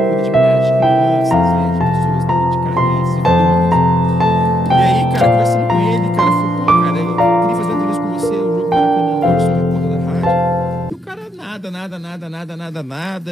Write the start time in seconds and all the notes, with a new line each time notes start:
Already playing: C3 G3 E4 G4 A#4 C5 E5 G5 A#5
0.34 C3 E5
0.82 E4 G5
1.31 F2 F5 A#5
1.80 C3 A5
2.29 F3 A#5
2.77 C3 C6
3.25 F2 C5 A5
3.72 C3 A#5
4.20 A3 A5
4.70 C3 G5
5.20 A#2 C5 D5 F5
5.70 F3 A#5
6.19 D4 C6
6.68 F3 D6
7.18 D5 F5 A#5
7.22 F4
7.72 D4
8.23 A#4
8.72 D4 G5
9.22 F1 F2 A4 C5 F5
10.23 C5 F5 A5